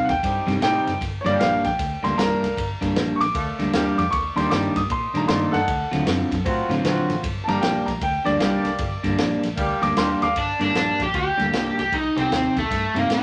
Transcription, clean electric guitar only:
Already playing: C3 G3 C4 D#4
0.47 C3 G3 C4 D#4
0.60 C3 G3 C4 D#4
1.24 G2 G3 A#3 D4
1.38 G2 G3 A#3 D4
2.03 G2 G3 A#3 D4
2.17 G2 G3 A#3 D4
2.81 G2 G3 A#3 D4
2.96 G2 G3 A#3 D4
3.59 G2 G3 A#3 D4
3.73 G2 G3 A#3 D4
4.36 D#3 G3 A#3 D4
4.50 D#3 G3 A#3 D4
5.14 D#3 G3 A#3 D4
5.29 D#3 G3 A#3 D4
5.91 D3 F#3 C4 F4
6.06 D3 F#3 C4 F4
6.69 D3 F#3 C4 F4
6.84 D3 F#3 C4 F4
7.48 G2 G3 A#3 D4
7.62 G2 G3 A#3 D4
8.24 G2 G3 A#3 D4
8.39 G2 G3 A#3 D4
9.04 G2 G3 A#3 D4
9.17 G2 G3 A#3 D4
9.82 G2 G3 A#3 D4
9.96 G2 G3 A#3 D4
10.59 G2 G3 A#3 D4
10.74 G2 G3 A#3 D4
11.37 G2 G3 A#3 D4
11.52 G2 G3 A#3 D4
12.16 C3 C4 D#4 G4
12.31 C3 C4 D#4 G4
12.95 C3 C4 D#4 G4
13.08 C3 C4 D#4 G4

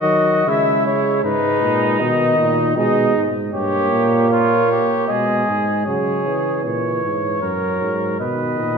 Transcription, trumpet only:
Already playing: F#4
0.49 E4
1.24 D#4
2.77 D#4
3.55 G4
4.32 F4
4.71 G4
5.11 G#4
5.88 G#4
6.66 C#5
7.42 A#4
8.21 B4

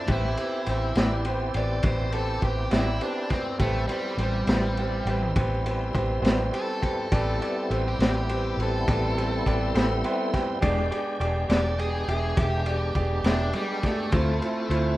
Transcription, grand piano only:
0.09 G4 B4 C5
0.37 G4 B4 C5
0.66 G4 B4 C5
0.96 G4 B4 D5
1.25 G4 B4 C5
1.54 G4 B4 C5
1.84 G4 B4 D5
2.13 G4 B4 C5
2.42 G4 B4 C5
2.71 G4 B4 D5
3.01 G4 B4 C5
3.31 G4 B4 D5
3.60 G4 B4 C5
3.88 G4 B4 C5
4.19 G4 B4 C5
4.49 G4 B4 C5
4.79 G4 B4 C5
5.06 G4 B4 C5
5.36 G4 B4 C5
5.65 G4 B4 C5
5.94 G4 B4 C5
6.22 G4 B4 C5
6.52 G4 B4 C5
6.81 G4 B4 C5
7.12 G4 B4 D5
7.41 G4 B4 D5
7.70 G4 B4 C5
7.99 G4 B4 C5
8.29 G4 B4 C5
8.60 G4 B4 C5
8.88 G4 B4 D5
9.17 G4 B4 C5
9.46 G4 B4 D5
9.74 G4 B4 C5
10.04 G4 B4 C5 E5
10.33 G4 B4 C5 G5
10.61 G4 G#4 D5
10.91 G4 G#4 D5
11.20 G4 G#4 D5
11.49 G4 G#4 D5
11.79 G4 G#4 D5
12.07 G4 G#4 E5
12.37 G4 G#4 E5
12.65 G4 G#4 D5
12.95 G4 G#4 D5
13.25 G4 G#4 E5
13.55 G4 G#4 D5
13.84 G4 G#4 D5
14.13 E4 F4 C5
14.42 E4 F4 C5
14.70 E4 F4 C5

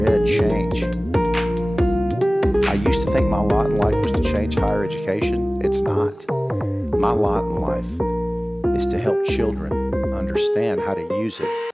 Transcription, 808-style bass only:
0.07 A#1
0.28 A#2
0.39 A#1
0.71 A#1
1.03 F2
1.14 A#1
1.78 C2
2.11 C3
2.43 C2
2.86 C2
3.07 C2
3.18 C2
3.50 G#1
3.82 G#2
4.03 C2
4.14 D#2
4.57 G#1
5.21 C2
5.86 G2
6.29 C3
6.50 G2
6.61 G2
6.82 C#2
6.93 A#1
7.14 A#2
7.25 A#1
7.57 A#1
7.89 F2
8.00 A#1
8.64 C2
8.96 C3
9.28 C2
9.71 C2
9.93 C2
10.04 C2

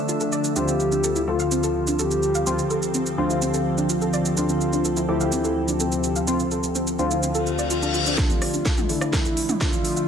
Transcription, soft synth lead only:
0.56 G4
1.28 F4
1.99 G4
4.37 F4
5.08 E4
5.80 C4
8.18 F4
8.89 E4
9.61 F4

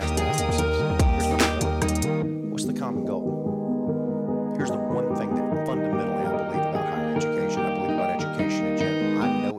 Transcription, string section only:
Already playing: A#4 D#5 G5 D#6
2.23 G#3 B3 D#4 D#5
5.52 A#3 G5
8.80 B3 D#5 D#6

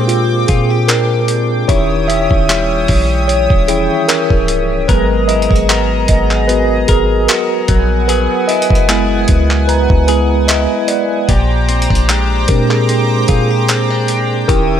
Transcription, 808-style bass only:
Already playing: A#2
0.49 A#2
1.69 D#1
2.31 D#1
2.89 A#1
3.50 D#1
4.30 C#1
4.89 G#1
5.51 G#1
6.09 G#1
6.89 G#1
7.69 A#1
8.71 F#1
9.29 C#2
9.90 C#2
11.29 A#1
11.91 A#1
12.49 A#2
13.29 A#2
14.49 D#1

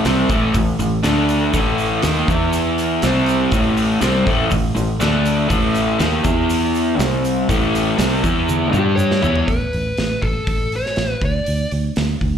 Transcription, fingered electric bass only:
0.05 C2
0.29 A1
0.55 A1
0.79 A1
1.05 D2
1.54 A1
2.04 D#2
2.28 E2
3.03 C2
3.52 A1
4.02 C2
4.27 A1
4.52 A1
4.77 A1
5.01 D2
5.51 A1
6.00 D#2
6.25 E2
6.99 C2
7.49 A1
7.99 C2
8.24 E2
8.74 G2
9.23 E2
9.48 A1
9.74 A1
9.99 A1
10.23 A1
10.48 A1
10.97 A1
11.22 D2
11.48 D2
11.72 D2
11.97 D2
12.22 D2

